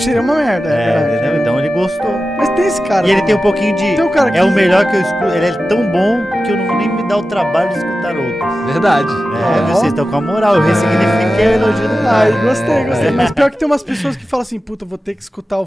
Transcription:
Already playing: grand piano A#2 G5, clarinet A#4
0.18 grand piano A#3 D4 F4, clarinet C5
0.54 clarinet D5
0.89 grand piano A#4 D5 F5
1.27 grand piano A#3 D4 F4
2.00 grand piano A#2 C5 D#5 G5, clarinet D#5
2.39 grand piano G3 C4 D#4 D#5 G5 C6
3.11 clarinet D5, grand piano D#5 G5 A#5
3.48 grand piano G3 C4 D#4
3.81 grand piano A5
4.16 grand piano A2 G5, clarinet C5
4.54 grand piano F3 C4 D#4
4.69 grand piano A5
4.86 grand piano G5
5.04 grand piano D#5
5.21 clarinet A4, grand piano A4 C5 F5
5.59 grand piano F3 C4 D#4, clarinet D5
5.96 clarinet C5
6.31 grand piano A#2 G5, clarinet A#4
6.69 grand piano F3 A#3 D4 F5 C6
7.38 grand piano D5 F5 A#5, clarinet D5
7.74 grand piano F3 A#3 D4, clarinet C5
8.09 clarinet A#4
8.41 grand piano A#2 F5 A5 C6, clarinet G4
8.77 grand piano F3 A3 D#4
8.92 grand piano D6
9.08 grand piano D#6
9.26 grand piano C6
9.42 grand piano A#2 F5 A#5 D6
9.46 clarinet F4
9.81 grand piano F3 A#3 D4, clarinet G4
10.20 clarinet A4
10.54 grand piano G#2 A#5 D6 G6, clarinet A#4
10.92 grand piano F3 A#3 D4
11.61 grand piano A#5 D6 F6
11.65 clarinet C5
11.99 grand piano F3 A#3 D4
12.33 grand piano C6
12.69 grand piano G2 D#5 G5 A#5, clarinet A#4
13.07 grand piano D#3 A#3 D#4, clarinet A4

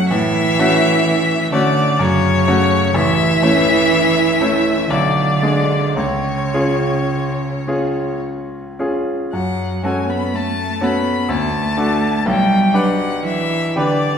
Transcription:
Already playing: cello F#3, grand piano A3 C#4 F#4
0.09 grand piano A2, cello E3, violin E5
0.59 grand piano A3 C#4 F#4
1.52 cello D3, grand piano A3 C#4 F#4, violin D5
1.99 grand piano F#2, cello C#3, violin C#5
2.48 grand piano A3 C#4 F#4
2.94 grand piano A1, cello E3, violin E5
3.42 grand piano A3 C#4 E4
4.40 grand piano A3 C#4 E4
4.90 grand piano B1, cello D3, violin D5
5.43 grand piano G#3 D4 G#4
5.96 grand piano C#2, cello C#3, violin C#5
6.54 grand piano C#4 F4 G#4
7.67 grand piano C#4 F4 G#4
8.79 grand piano C#4 F4 G#4
9.33 grand piano F#2, cello F#3, violin F#5
9.83 cello G#3, grand piano C#4 F#4 A4, violin G#5
10.08 cello B3, violin B5
10.33 cello A3, violin A5
10.81 cello B3, grand piano C#4 F#4 A4, violin B5
11.29 grand piano D2, cello A3, violin A5
11.77 grand piano D4 F#4 A4
12.26 grand piano B1, cello G3, violin G5
12.74 cello F#3, grand piano D4 G4 B4, violin F#5
13.23 cello E3, violin E5
13.76 cello D3, grand piano D4 G4 B4, violin D5

